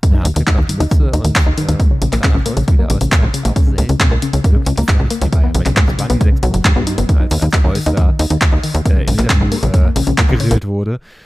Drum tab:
HH |x-xxx-xxx-xxx-xx|x-xxx-xxx-xxx-xx|x-xxx-xxx-xxx-xx|x-xxx-xxx-xxx-xx|
CP |----x-------x---|---xx-------x---|----x-------x---|---xx-------x---|
BD |o---o---o---o---|o---o---o---o---|o---o---o---o---|o---o---o---o---|

HH |x-oxx-oxx-oxx-ox|x-oxx-oxx-oxx-ox|
CP |----x-------x---|---xx-------x---|
BD |o---o---o---o---|o---o---o---o---|